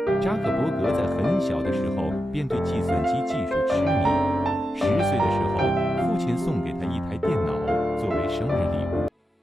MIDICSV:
0, 0, Header, 1, 2, 480
1, 0, Start_track
1, 0, Key_signature, -1, "major"
1, 0, Tempo, 389105
1, 79, Time_signature, 3, 2, 24, 8
1, 1528, Tempo, 423729
1, 2968, Tempo, 400000
1, 3928, Tempo, 379747
1, 7288, Tempo, 427350
1, 9688, Tempo, 408441
1, 10839, End_track
2, 0, Start_track
2, 0, Title_t, "Grand piano"
2, 0, Program_c, 0, 0
2, 82, Note_on_c, 0, 67, 75
2, 90, Note_on_c, 0, 24, 43
2, 92, Note_on_c, 0, 36, 51
2, 305, Control_c, 0, 64, 127
2, 537, Note_off_c, 0, 24, 0
2, 538, Note_off_c, 0, 36, 0
2, 546, Note_on_c, 0, 76, 78
2, 547, Note_off_c, 0, 67, 0
2, 564, Note_on_c, 0, 58, 35
2, 568, Note_on_c, 0, 60, 36
2, 577, Note_on_c, 0, 64, 38
2, 1003, Note_off_c, 0, 58, 0
2, 1006, Note_off_c, 0, 60, 0
2, 1011, Note_off_c, 0, 64, 0
2, 1037, Note_on_c, 0, 74, 72
2, 1043, Note_off_c, 0, 76, 0
2, 1049, Note_on_c, 0, 29, 41
2, 1052, Note_on_c, 0, 41, 49
2, 1053, Control_c, 0, 64, 0
2, 1055, Note_on_c, 0, 57, 35
2, 1062, Note_on_c, 0, 60, 36
2, 1070, Note_on_c, 0, 65, 35
2, 1285, Control_c, 0, 64, 127
2, 1486, Note_off_c, 0, 57, 0
2, 1490, Note_off_c, 0, 60, 0
2, 1494, Note_off_c, 0, 65, 0
2, 1512, Note_off_c, 0, 74, 0
2, 1517, Note_off_c, 0, 29, 0
2, 1518, Note_off_c, 0, 41, 0
2, 1530, Note_on_c, 0, 74, 75
2, 1540, Note_on_c, 0, 60, 32
2, 1541, Control_c, 0, 64, 0
2, 1544, Note_on_c, 0, 48, 39
2, 1547, Note_on_c, 0, 64, 33
2, 1756, Control_c, 0, 64, 127
2, 1867, Note_off_c, 0, 48, 0
2, 1911, Note_off_c, 0, 60, 0
2, 1915, Note_off_c, 0, 64, 0
2, 1988, Note_on_c, 0, 72, 50
2, 1999, Note_off_c, 0, 74, 0
2, 2003, Note_on_c, 0, 43, 39
2, 2352, Note_off_c, 0, 43, 0
2, 2494, Note_off_c, 0, 72, 0
2, 2508, Note_on_c, 0, 36, 40
2, 2513, Control_c, 0, 64, 0
2, 2833, Note_off_c, 0, 36, 0
2, 2961, Note_on_c, 0, 69, 64
2, 2977, Note_on_c, 0, 41, 48
2, 2979, Note_on_c, 0, 29, 42
2, 3201, Control_c, 0, 64, 127
2, 3417, Note_on_c, 0, 77, 67
2, 3435, Note_off_c, 0, 41, 0
2, 3436, Note_off_c, 0, 29, 0
2, 3436, Note_on_c, 0, 57, 32
2, 3440, Note_on_c, 0, 60, 34
2, 3441, Note_off_c, 0, 69, 0
2, 3443, Note_on_c, 0, 65, 35
2, 3458, Control_c, 0, 64, 0
2, 3519, Note_off_c, 0, 77, 0
2, 3533, Note_on_c, 0, 76, 56
2, 3605, Note_on_c, 0, 77, 70
2, 3620, Note_off_c, 0, 76, 0
2, 3918, Note_on_c, 0, 76, 73
2, 3920, Note_off_c, 0, 77, 0
2, 4166, Note_off_c, 0, 76, 0
2, 4181, Note_on_c, 0, 72, 74
2, 4347, Note_off_c, 0, 57, 0
2, 4349, Note_off_c, 0, 60, 0
2, 4351, Note_off_c, 0, 65, 0
2, 4407, Note_off_c, 0, 72, 0
2, 4418, Note_on_c, 0, 74, 80
2, 4438, Note_on_c, 0, 42, 50
2, 4442, Note_on_c, 0, 30, 45
2, 4631, Note_on_c, 0, 79, 76
2, 4640, Note_off_c, 0, 74, 0
2, 4650, Control_c, 0, 64, 127
2, 4864, Note_on_c, 0, 82, 85
2, 4880, Note_off_c, 0, 79, 0
2, 4880, Note_on_c, 0, 57, 37
2, 4884, Note_on_c, 0, 60, 39
2, 4885, Note_off_c, 0, 42, 0
2, 4887, Note_off_c, 0, 30, 0
2, 4893, Note_on_c, 0, 62, 43
2, 5378, Note_off_c, 0, 82, 0
2, 5378, Note_on_c, 0, 81, 74
2, 5398, Control_c, 0, 64, 0
2, 5792, Note_off_c, 0, 57, 0
2, 5794, Note_off_c, 0, 60, 0
2, 5798, Note_off_c, 0, 62, 0
2, 5829, Note_on_c, 0, 74, 91
2, 5839, Note_off_c, 0, 81, 0
2, 5846, Note_on_c, 0, 43, 50
2, 5850, Note_on_c, 0, 31, 49
2, 6057, Note_on_c, 0, 79, 77
2, 6058, Note_off_c, 0, 74, 0
2, 6088, Control_c, 0, 64, 127
2, 6293, Note_off_c, 0, 43, 0
2, 6295, Note_off_c, 0, 31, 0
2, 6301, Note_off_c, 0, 79, 0
2, 6314, Note_on_c, 0, 82, 78
2, 6330, Note_on_c, 0, 55, 39
2, 6336, Note_on_c, 0, 58, 38
2, 6345, Note_on_c, 0, 65, 44
2, 6772, Note_off_c, 0, 55, 0
2, 6775, Note_off_c, 0, 58, 0
2, 6780, Note_off_c, 0, 65, 0
2, 6808, Note_on_c, 0, 79, 78
2, 6813, Note_off_c, 0, 82, 0
2, 6824, Control_c, 0, 64, 0
2, 6824, Note_on_c, 0, 36, 46
2, 6825, Note_on_c, 0, 24, 41
2, 6829, Note_on_c, 0, 55, 34
2, 6830, Note_on_c, 0, 60, 33
2, 6847, Note_on_c, 0, 64, 35
2, 7033, Note_on_c, 0, 76, 69
2, 7035, Control_c, 0, 64, 127
2, 7049, Note_off_c, 0, 79, 0
2, 7253, Note_off_c, 0, 55, 0
2, 7254, Note_off_c, 0, 60, 0
2, 7263, Note_off_c, 0, 64, 0
2, 7282, Note_off_c, 0, 76, 0
2, 7283, Note_off_c, 0, 36, 0
2, 7284, Note_off_c, 0, 24, 0
2, 7295, Note_on_c, 0, 77, 62
2, 7305, Control_c, 0, 64, 0
2, 7311, Note_on_c, 0, 65, 31
2, 7312, Note_on_c, 0, 53, 41
2, 7315, Note_on_c, 0, 60, 31
2, 7517, Control_c, 0, 64, 127
2, 7630, Note_off_c, 0, 53, 0
2, 7675, Note_off_c, 0, 65, 0
2, 7677, Note_off_c, 0, 60, 0
2, 7775, Note_on_c, 0, 48, 37
2, 8112, Note_off_c, 0, 48, 0
2, 8249, Note_off_c, 0, 77, 0
2, 8258, Note_on_c, 0, 41, 39
2, 8259, Control_c, 0, 64, 0
2, 8587, Note_off_c, 0, 41, 0
2, 8705, Note_on_c, 0, 69, 67
2, 8717, Note_on_c, 0, 26, 43
2, 8717, Note_on_c, 0, 38, 45
2, 8969, Control_c, 0, 64, 127
2, 9197, Note_off_c, 0, 69, 0
2, 9205, Note_on_c, 0, 77, 71
2, 9217, Note_on_c, 0, 57, 34
2, 9222, Note_on_c, 0, 62, 34
2, 9225, Note_on_c, 0, 65, 37
2, 9650, Note_off_c, 0, 57, 0
2, 9653, Note_off_c, 0, 62, 0
2, 9655, Note_off_c, 0, 65, 0
2, 9689, Note_off_c, 0, 77, 0
2, 9689, Note_on_c, 0, 76, 77
2, 9703, Control_c, 0, 64, 0
2, 9714, Note_on_c, 0, 62, 36
2, 9715, Note_on_c, 0, 57, 37
2, 9718, Note_on_c, 0, 65, 38
2, 10112, Note_off_c, 0, 26, 0
2, 10113, Note_off_c, 0, 38, 0
2, 10126, Note_off_c, 0, 62, 0
2, 10127, Note_off_c, 0, 57, 0
2, 10128, Note_off_c, 0, 65, 0
2, 10144, Note_on_c, 0, 74, 74
2, 10160, Note_off_c, 0, 76, 0
2, 10163, Note_on_c, 0, 41, 47
2, 10166, Note_on_c, 0, 29, 46
2, 10408, Control_c, 0, 64, 127
2, 10648, Note_on_c, 0, 57, 34
2, 10651, Note_on_c, 0, 62, 35
2, 10654, Note_on_c, 0, 65, 39
2, 10839, Note_off_c, 0, 29, 0
2, 10839, Note_off_c, 0, 41, 0
2, 10839, Note_off_c, 0, 57, 0
2, 10839, Note_off_c, 0, 62, 0
2, 10839, Note_off_c, 0, 65, 0
2, 10839, Note_off_c, 0, 74, 0
2, 10839, End_track
0, 0, End_of_file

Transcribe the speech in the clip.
扎克伯格在很小的时候便对计算机技术痴迷。十岁的时候，父亲送给他一台电脑作为生日礼物。